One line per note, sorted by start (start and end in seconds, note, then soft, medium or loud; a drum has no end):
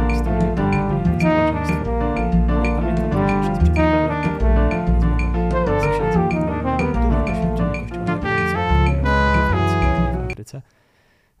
0.00 0.52 A#1 medium
0.00 0.19 D3 medium
0.00 0.23 A#3 medium
0.00 0.19 D4 medium
0.00 0.19 D5 medium
0.09 high conga soft
0.09 claves medium
0.25 0.52 F3 medium
0.25 0.55 A3 medium
0.25 0.52 F4 medium
0.25 0.52 A4 medium
0.25 high conga soft
0.41 high conga loud
0.56 1.02 G1 loud
0.56 0.83 D3 medium
0.56 1.01 G3 medium
0.56 0.84 D4 medium
0.56 0.84 D5 medium
0.56 high conga soft
0.73 high conga soft
0.73 low conga medium
0.73 claves medium
0.89 1.03 F3 medium
0.89 1.03 F4 medium
0.89 1.03 G4 medium
0.89 high conga soft
0.89 low conga medium
1.05 1.79 D#2 loud
1.05 1.32 F3 medium
1.05 1.32 F4 medium
1.05 1.32 G4 medium
1.05 high conga medium
1.20 1.51 D#4 loud
1.20 high conga medium
1.20 claves medium
1.37 1.63 D#3 medium
1.37 1.64 D#4 medium
1.37 1.64 D#5 medium
1.37 high conga soft
1.53 1.83 D4 loud
1.53 high conga soft
1.68 1.95 G3 medium
1.68 1.95 G4 medium
1.68 1.95 A#4 medium
1.68 high conga loud
1.68 claves medium
1.84 2.15 A#1 loud
1.84 2.30 A#3 medium
1.84 high conga soft
2.00 2.14 D3 medium
2.00 2.14 D4 medium
2.00 2.14 D5 medium
2.00 high conga soft
2.16 2.32 A1 medium
2.16 2.42 F3 medium
2.16 2.42 F4 medium
2.16 2.43 A4 medium
2.16 high conga soft
2.16 claves medium
2.32 3.07 A#1 loud
2.32 high conga medium
2.48 2.75 D3 medium
2.48 2.79 A#3 medium
2.48 2.75 D4 medium
2.48 2.75 D5 medium
2.65 high conga soft
2.65 claves medium
2.81 3.07 F3 medium
2.81 3.10 A3 medium
2.81 3.07 F4 medium
2.81 3.07 A4 medium
2.81 high conga soft
2.97 high conga loud
3.11 3.57 G1 medium
3.11 3.38 D3 medium
3.11 3.58 G3 loud
3.11 3.38 D4 loud
3.11 3.38 D5 medium
3.11 high conga soft
3.29 high conga soft
3.29 low conga medium
3.29 claves medium
3.44 3.57 F3 medium
3.44 3.57 F4 medium
3.44 3.57 G4 medium
3.44 high conga soft
3.59 4.34 D#2 medium
3.59 3.86 F3 medium
3.59 3.87 F4 medium
3.59 3.86 G4 medium
3.59 high conga medium
3.76 4.06 D#4 loud
3.76 high conga medium
3.76 claves medium
3.92 4.19 D#3 medium
3.92 4.19 D#4 medium
3.92 4.19 D#5 medium
3.92 high conga soft
4.09 4.38 D4 loud
4.09 high conga soft
4.23 4.50 G3 medium
4.23 4.50 G4 medium
4.23 4.50 A#4 medium
4.23 high conga loud
4.23 claves medium
4.40 4.70 A#1 loud
4.40 4.85 A3 loud
4.40 high conga soft
4.56 4.69 D3 medium
4.56 4.69 D4 medium
4.56 4.69 D5 medium
4.56 high conga soft
4.71 4.86 A1 medium
4.71 4.97 F3 medium
4.71 4.98 F4 medium
4.71 4.98 A4 medium
4.71 high conga soft
4.71 claves medium
4.87 5.61 A#1 medium
4.87 high conga medium
5.02 5.29 D3 medium
5.02 5.29 D4 medium
5.02 5.29 D5 medium
5.02 high conga medium
5.19 high conga soft
5.19 claves medium
5.34 5.61 F3 medium
5.34 5.61 F4 medium
5.34 5.61 A4 medium
5.34 high conga soft
5.51 5.70 C5 loud
5.51 high conga loud
5.66 6.11 G1 loud
5.66 5.93 D3 medium
5.66 5.93 D4 medium
5.66 5.86 A4 loud
5.66 5.93 D5 medium
5.66 high conga soft
5.83 6.01 A#4 loud
5.83 high conga soft
5.83 low conga medium
5.83 claves medium
5.99 6.12 F3 medium
5.99 6.12 F4 medium
5.99 6.13 G4 medium
5.99 6.18 A4 loud
5.99 high conga soft
6.14 6.89 D#2 medium
6.14 6.41 F3 medium
6.14 6.42 F4 medium
6.14 6.41 G4 medium
6.14 6.32 G4 medium
6.14 high conga medium
6.30 6.50 D#4 medium
6.30 high conga medium
6.30 claves medium
6.47 6.73 D#3 medium
6.47 6.63 D4 loud
6.47 6.73 D#4 medium
6.47 6.74 D#5 medium
6.47 high conga soft
6.63 6.81 C4 loud
6.63 high conga soft
6.79 7.05 G3 medium
6.79 6.94 B3 medium
6.79 7.05 G4 medium
6.79 7.06 A#4 medium
6.79 high conga loud
6.79 claves medium
6.94 7.24 A#1 loud
6.94 7.11 A#3 loud
6.94 high conga soft
7.10 7.24 D3 medium
7.10 7.66 A3 medium
7.10 7.24 D4 medium
7.10 7.25 D5 medium
7.10 high conga soft
7.26 7.41 A1 medium
7.26 7.53 F3 medium
7.26 7.54 F4 medium
7.26 7.54 A4 medium
7.26 high conga soft
7.26 claves medium
7.42 8.17 A#1 medium
7.42 high conga medium
7.59 7.72 D3 medium
7.59 7.72 D4 medium
7.59 7.72 D5 medium
7.59 high conga medium
7.74 high conga soft
7.74 claves medium
7.91 8.04 F3 medium
7.91 8.04 F4 medium
7.91 high conga soft
8.07 8.14 D3 medium
8.07 8.20 D4 medium
8.07 8.14 F4 medium
8.07 8.20 D5 medium
8.07 high conga medium
8.21 8.66 F2 medium
8.21 8.58 D3 medium
8.21 8.49 A3 medium
8.21 8.57 G4 loud
8.21 8.49 A4 medium
8.38 high conga soft
8.38 claves medium
8.55 8.81 F3 medium
8.55 8.88 F3 medium
8.55 8.81 F4 medium
8.55 8.87 A4 loud
8.55 high conga soft
8.69 9.44 C#2 medium
8.69 high conga soft
8.86 9.00 C#3 medium
8.86 9.00 C#4 medium
8.86 high conga soft
8.86 claves medium
9.03 9.29 C#3 medium
9.03 9.54 G#3 medium
9.03 9.29 C#4 medium
9.03 9.55 B4 loud
9.03 high conga soft
9.19 high conga soft
9.34 9.48 E3 medium
9.34 9.48 E4 medium
9.34 high conga loud
9.34 claves medium
9.49 9.79 F#2 medium
9.49 10.15 E3 medium
9.49 9.77 F#3 medium
9.49 9.77 F#4 medium
9.49 high conga soft
9.53 10.16 G#4 medium
9.66 high conga soft
9.81 9.96 C2 medium
9.81 10.09 C#3 medium
9.81 10.09 C#4 medium
9.81 high conga soft
9.81 claves medium
9.97 10.33 B1 medium
9.97 high conga medium
10.13 10.33 F#3 medium
10.13 10.33 F#4 medium
10.13 high conga soft
10.30 high conga soft
10.30 claves medium